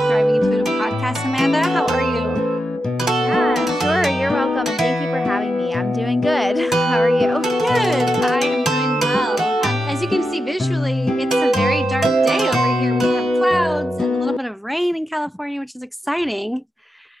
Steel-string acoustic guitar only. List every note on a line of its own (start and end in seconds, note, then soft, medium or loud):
0.00 0.40 D3 medium
0.41 0.80 G3 soft
0.41 0.80 B3 soft
0.41 0.81 D4 soft
0.91 1.37 A2 medium
1.39 1.77 E3 soft
1.39 1.78 A3 soft
1.39 1.78 C#4 medium
1.87 2.34 E2 medium
2.35 2.74 E3 soft
2.35 2.74 A3 soft
2.35 2.75 C#4 medium
2.84 3.31 B2 medium
3.33 3.72 A3 medium
3.33 3.72 B3 soft
3.33 3.72 D#4 medium
3.81 4.28 F#2 medium
4.30 4.68 A3 soft
4.30 4.68 B3 soft
4.30 4.69 D#4 medium
4.79 5.25 E3 medium
5.25 5.64 B3 soft
5.25 5.65 E4 soft
5.25 5.65 G4 medium
5.74 6.21 B2 medium
6.22 6.61 B3 soft
6.22 6.62 E4 soft
6.22 6.62 G4 medium
6.72 7.19 E3 medium
7.20 7.59 B3 medium
7.20 7.59 E4 soft
7.20 7.59 G4 medium
7.69 8.16 B2 medium
8.17 8.56 B3 medium
8.17 8.56 E4 soft
8.17 8.56 G4 medium
8.66 9.13 D3 medium
9.14 9.53 A3 medium
9.14 9.53 D4 soft
9.14 9.53 F#4 medium
9.64 10.10 A2 medium
10.11 10.50 A3 soft
10.11 10.50 D4 soft
10.11 10.50 F#4 medium
10.60 11.06 C3 medium
11.07 11.46 C4 medium
11.07 11.46 E4 soft
11.07 11.47 G4 medium
11.55 12.03 G2 medium
12.04 12.43 C4 soft
12.04 12.43 E4 soft
12.04 12.44 G4 medium
12.52 13.00 B2 medium
13.02 13.40 B3 soft
13.02 13.41 D#4 soft
13.02 13.41 F#4 medium
13.51 13.98 F#2 medium
13.99 14.37 B3 soft
13.99 14.37 D#4 soft
13.99 14.37 F#4 medium